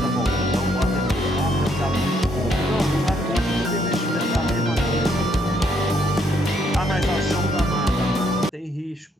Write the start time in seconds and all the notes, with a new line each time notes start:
Already playing: B2 F#3 B3 D4 F#4 B4 D5
0.00 F#3
0.25 F#1 B2 F#3 B3 D4 F#4 B4 F5, kick, open hi-hat
0.54 B2 F#3 B3 D4 F#4 B4, snare, open hi-hat
0.68 B3 D4 F#4 B4
0.81 B1 B2 F#3 B3 D4 F#4 B4, kick, open hi-hat
0.96 B3 D4 F#4 B4
1.10 F#1 F#2 C#3 F#3 A3 C#4 F#4 C5, kick, open hi-hat
1.38 F#2 C#3 F#3 A3 C#4, open hi-hat
1.42 F#4
1.66 F#2 C#3 F#3 A3 C#4 F#4 C#5, snare, open hi-hat
1.81 F#3 A3 C#4 F#4
1.94 F#2 C#3 F#3, muted clean electric guitar stroke, open hi-hat
2.09 F#3 A3 C#4 F#4
2.22 F#1 F#2 C#3, kick, open hi-hat
2.50 F#1 F#2 C#3 F#3 A3 C#4 F#4, kick, open hi-hat
2.79 F#2 C#3 F#3 A3 C#4 F#4, snare, open hi-hat
2.93 F#3 A3 C#4 F#4
3.06 F#1 F#2 C#3 F#3 A3 C#4 F#4, kick, open hi-hat
3.20 F#3 A3 C#4 F#4
3.34 A#1 A#2 F3 A#3 D4 F4 A#4, kick, open hi-hat
3.38 G5
3.63 A#2 F3 A#3 D4 F4 A#4 F5, open hi-hat
3.91 A#2 F3 A#3 D4 F4 A#4, snare, open hi-hat
4.06 A#3 D4 F4 A#4
4.19 A#2 F3 A#3 F5, muted clean electric guitar stroke, open hi-hat
4.35 G1 A#3 D4 F4 A#4, kick
4.48 A#2 F3 F5, kick, open hi-hat
4.66 G5
4.76 F1 A#2 F3 A#3 D4 F4 A#4 F5, kick, open hi-hat
5.05 A#2 F3 A#3 D4 F4 A#4, snare, open hi-hat
5.09 D5
5.19 A#3 D4 F4 A#4
5.33 G#1 A#2 F3 A#3 D4 F4 A#4, kick, open hi-hat
5.48 A#3 D4 F4 A#4
5.61 G1 G2 D3 G3 A#3 D4 G4, kick, open hi-hat
5.90 G2 D3 G3 A#3 D4 G4, open hi-hat
6.17 G2 D3 G3 A#3 D4 G4, snare, open hi-hat
6.32 G3 A#3 D4 G4
6.45 G2 D3 G3 D6, muted clean electric guitar stroke, open hi-hat
6.61 G3 A#3 D4 G4
6.74 G1 G2 D3 C6, kick, open hi-hat
6.90 G5
7.02 G1 G2 D3 G3 A#3 D4 G4 C6, kick, open hi-hat
7.18 G5
7.31 G2 D3 G3 A#3 D4 G4 F5, snare, open hi-hat
7.44 G3 A#3 D4 G4
7.58 A1 G2 D3 G3 A#3 D4 G4 D5, kick, open hi-hat
7.73 G3 A#3 D4 G4
7.87 B1 B2 F#3 B3 D4 F#4 B4, kick, open hi-hat
8.14 B2 F#3 B3 D4 F#4 B4, open hi-hat
8.42 B2 F#3 B3 D4 F#4 B4, snare, open hi-hat